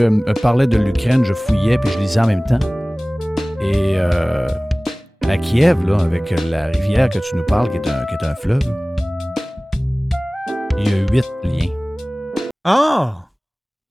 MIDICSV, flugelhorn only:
0, 0, Header, 1, 2, 480
1, 0, Start_track
1, 0, Tempo, 750000
1, 1672, Time_signature, 4, 2, 24, 8
1, 8004, End_track
2, 0, Start_track
2, 0, Title_t, "Flugelhorn"
2, 0, Program_c, 0, 56
2, 0, Note_on_c, 0, 69, 86
2, 118, Note_on_c, 0, 71, 101
2, 128, Note_off_c, 0, 69, 0
2, 457, Note_on_c, 0, 72, 90
2, 466, Note_off_c, 0, 71, 0
2, 594, Note_off_c, 0, 72, 0
2, 598, Note_on_c, 0, 71, 81
2, 691, Note_off_c, 0, 71, 0
2, 695, Note_on_c, 0, 72, 104
2, 935, Note_on_c, 0, 74, 116
2, 945, Note_off_c, 0, 72, 0
2, 1412, Note_off_c, 0, 74, 0
2, 1416, Note_on_c, 0, 76, 90
2, 1647, Note_off_c, 0, 76, 0
2, 1658, Note_on_c, 0, 74, 99
2, 1900, Note_on_c, 0, 72, 88
2, 1910, Note_off_c, 0, 74, 0
2, 2032, Note_off_c, 0, 72, 0
2, 2036, Note_on_c, 0, 69, 94
2, 2267, Note_off_c, 0, 69, 0
2, 2276, Note_on_c, 0, 72, 99
2, 2382, Note_on_c, 0, 74, 94
2, 2391, Note_off_c, 0, 72, 0
2, 2518, Note_on_c, 0, 75, 102
2, 2527, Note_off_c, 0, 74, 0
2, 3245, Note_off_c, 0, 75, 0
2, 3590, Note_on_c, 0, 67, 90
2, 3889, Note_off_c, 0, 67, 0
2, 3914, Note_on_c, 0, 71, 89
2, 4211, Note_off_c, 0, 71, 0
2, 4243, Note_on_c, 0, 74, 97
2, 4566, Note_on_c, 0, 71, 119
2, 4575, Note_off_c, 0, 74, 0
2, 4799, Note_off_c, 0, 71, 0
2, 4802, Note_on_c, 0, 72, 98
2, 5020, Note_off_c, 0, 72, 0
2, 5044, Note_on_c, 0, 76, 126
2, 5365, Note_on_c, 0, 71, 97
2, 5374, Note_off_c, 0, 76, 0
2, 5513, Note_off_c, 0, 71, 0
2, 5517, Note_on_c, 0, 74, 93
2, 5763, Note_on_c, 0, 76, 97
2, 5772, Note_off_c, 0, 74, 0
2, 6237, Note_off_c, 0, 76, 0
2, 6479, Note_on_c, 0, 77, 118
2, 6618, Note_on_c, 0, 79, 110
2, 6627, Note_off_c, 0, 77, 0
2, 6852, Note_off_c, 0, 79, 0
2, 6856, Note_on_c, 0, 71, 96
2, 6954, Note_on_c, 0, 72, 88
2, 6964, Note_off_c, 0, 71, 0
2, 7425, Note_off_c, 0, 72, 0
2, 7429, Note_on_c, 0, 69, 86
2, 7660, Note_on_c, 0, 71, 106
2, 7670, Note_off_c, 0, 69, 0
2, 8004, Note_off_c, 0, 71, 0
2, 8004, End_track
0, 0, End_of_file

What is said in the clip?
euh, me parlais de l'Ukraine, je fouillais puis je lisais en même temps. Et euh, à Kiev, là, avec la rivière que tu nous parles, qui est un, qui est un fleuve, il y a huit liens. Ah!